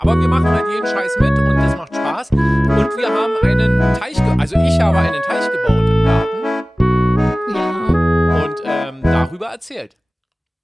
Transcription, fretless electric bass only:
\new Staff \with { instrumentName = "Fretless electric bass" } { \clef bass \time 3/4 \key e \major \tempo 4 = 161 e,2 r4 | cis,2 r4 | cis,2 r4 | b,,2 b,,4 |
e,2 r4 | a,,2 r4 | b,,2 r4 | e,2 r4 |
e,8 r2 r8 | }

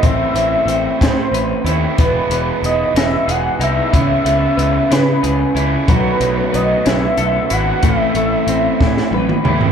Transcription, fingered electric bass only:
\new Staff \with { instrumentName = "Fingered electric bass" } { \clef bass \time 6/8 \key a \lydian \tempo 4. = 62 a,,8 a,,8 a,,8 a,8 a,,8 dis,8 | e,,8 e,,8 e,,8 e,,8 e,,8 c,8 | cis,8 cis,8 cis,8 cis8 cis,8 cis,8 | b,,8 b,,8 b,,8 b,,8 b,,8 gis,,8 |
a,,8 a,,8 a,,8 a,8 a,,8 dis,8 | }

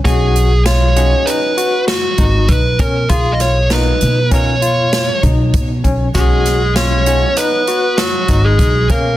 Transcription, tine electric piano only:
\new Staff \with { instrumentName = "Tine electric piano" } { \time 5/4 \key b \lydian \tempo 4 = 98 fis'4 eis'4 dis'8 fis'4 dis'4 cis'8 | eis'4 dis'4 cis'8 eis'4 dis'4 cis'8 | fis'4 eis'4 dis'8 fis'4 dis'4 cis'8 | }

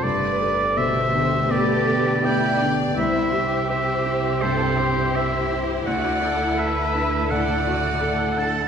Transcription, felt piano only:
\new Staff \with { instrumentName = "Felt piano" } { \time 4/4 \key g \major \tempo 4 = 83 g,8 a'8 b,8 d8 b8 a'8 b8 d8 | c,8 g'8 c''8 e'8 g,8 g'8 c''8 e'8 | d,8 e'8 a'8 d'8 a,8 e'8 a'8 d'8 | }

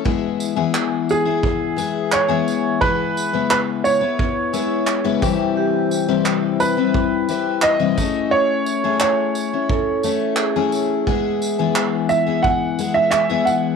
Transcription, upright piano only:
\new Staff \with { instrumentName = "Upright piano" } { \time 4/4 \key e \major \tempo 4 = 87 r4. gis'4. cis''4 | b'4 b'8 cis''2 r8 | r4. b'4. dis''4 | cis''4 cis''2~ cis''8 r8 |
r4. e''8 fis''8. e''16 e''8 fis''8 | }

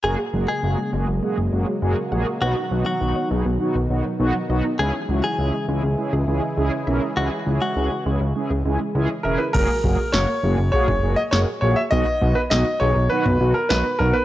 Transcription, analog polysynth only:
\new Staff \with { instrumentName = "Analog polysynth" } { \time 4/4 \key fis \mixolydian \tempo 4 = 101 <ais fis' gis'>16 r16 <ais fis' gis'>16 r16 <ais fis' gis'>16 r16 <ais fis' gis'>16 r16 <ais fis' gis'>16 r16 <ais fis' gis'>16 r16 <ais fis' gis'>16 r16 <ais fis' gis'>16 r16 | <b dis' fis'>16 r16 <b dis' fis'>16 r16 <b dis' fis'>16 r16 <b dis' gis'>16 r16 <b dis' fis'>16 r16 <b dis' fis'>16 r16 <b dis' fis'>16 r16 <b dis' fis'>16 r16 | <cis' e' gis'>16 r16 <cis' e' fis'>16 r16 <cis' e' gis'>16 r16 <cis' e' gis'>16 r16 <cis' e' gis'>16 r16 <cis' e' gis'>16 r16 <cis' e' gis'>16 r16 <cis' e' ais'>16 r16 | <cis' e' gis'>16 r16 <cis' e' gis'>16 r16 <cis' e' gis'>16 r16 <cis' e' gis'>16 r16 <cis' e' gis'>16 r16 <cis' e' gis'>16 r16 <cis' e' gis'>16 r16 <cis' e' gis'>16 r16 |
<ais fis' gis'>16 r16 <ais fis' gis'>16 r16 <ais fis' ais'>16 r16 <ais fis' gis'>16 r16 <ais fis' gis'>16 r16 <ais fis' gis'>16 r16 <ais fis' gis'>16 r16 <ais fis' gis'>16 r16 | <b dis' fis'>16 r16 <b dis' fis'>16 r16 <b dis' fis'>16 r16 <b dis' gis'>16 r16 <b dis' fis'>16 r16 <b dis' fis'>16 r16 <b dis' fis'>16 r16 <b dis' fis'>16 r16 | }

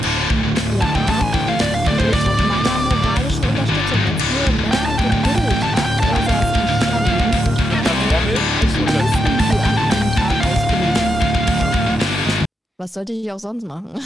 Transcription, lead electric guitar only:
\new Staff \with { instrumentName = "Lead electric guitar" } { \time 4/4 \key d \phrygian \tempo 4 = 116 r4. a''16 g''16 a''16 gis''16 g''16 f''16 d''16 f''16 d''16 c''16 | d''2 r2 | r4 g''16 a''16 g''16 g''16 a''16 g''16 g''16 a''16 g''16 g''16 a''16 g''16 | f''2. r4 |
r4 g''16 a''16 g''16 g''16 a''16 g''16 g''16 a''16 g''16 g''16 a''16 g''16 | f''2. r4 | }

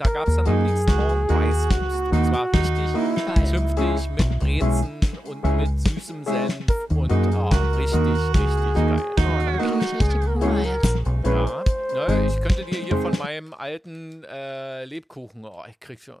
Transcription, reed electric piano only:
\new Staff \with { instrumentName = "Reed electric piano" } { \time 4/4 \key cis \dorian \tempo 4 = 72 r8 <fis' ais' dis''>16 r8 <ais' dis''>16 <fis' ais' dis''>16 r8. <fis' ais' dis''>16 r8. <fis' ais' dis''>16 <ais' dis''>16 | r8 <gis' cis'' e''>16 r8 <cis'' e''>16 <gis' cis'' e''>16 r8. <gis' cis'' e''>16 r8. <gis' cis'' e''>16 r16 | r8 <fis' ais' dis''>16 r8 <ais' dis''>16 <fis' ais' dis''>16 r8. <fis' ais' dis''>16 r8. <fis' ais' dis''>16 r16 | r8 <e' gis' cis''>16 r8 <gis' cis''>16 <e' gis' cis''>16 r8. <dis' gis' bis'>16 r8. <dis' gis' bis'>16 r16 | }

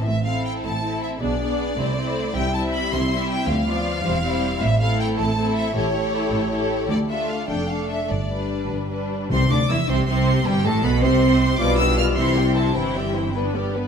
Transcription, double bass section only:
\new Staff \with { instrumentName = "Double bass section" } { \clef bass \time 6/8 \key a \minor \tempo 4. = 104 a,,4. a,,4. | b,,4. c,4. | c,4. c,4. | d,4. e,,4. |
\key c \major a,,4. a,,4. | a,,4. a,,4. | d,4. f,,4. | g,,4. g,,4. |
c,8 d,8 e,8 c,8 c,4 | g,,8 a,,8 b,,8 c,4. | b,,4. c,4. | g,,2~ g,,8 r8 | }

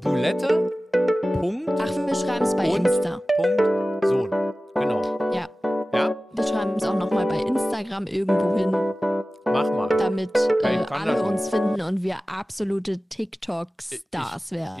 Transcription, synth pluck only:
\new Staff \with { instrumentName = "Synth pluck" } { \time 4/4 \key b \minor \tempo 4 = 102 r8. a'16 r8 b'16 a'16 r2 | r8. b'16 r8 d''16 b'16 a'16 r8 g'16 r4 | r1 | r1 |
r8. a'16 r8 b'16 a'16 r2 | }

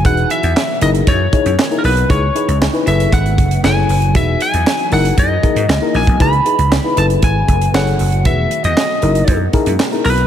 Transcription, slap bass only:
\new Staff \with { instrumentName = "Slap bass" } { \clef bass \time 4/4 \key fis \dorian \tempo 4 = 117 e,,8 r16 e,16 r8 fis,,8 fis,8 r16 fis,16 r8 b,,8 | cis,8 r16 cis,8 r16 fis,,8 gis,,8 fis,,8 fis,,8 fis,,8 | e,,8 r16 e,16 r8 fis,,8 fis,8 r16 gis,16 cis,16 r16 ais,,16 b,,16 | cis,8 r16 cis,8 r16 fis,,8 gis,,8 fis,,8 fis,,8 fis,,8 |
e,,8 r16 e,16 r8 fis,,8 fis,8 r16 fis,16 r8 b,,8 | }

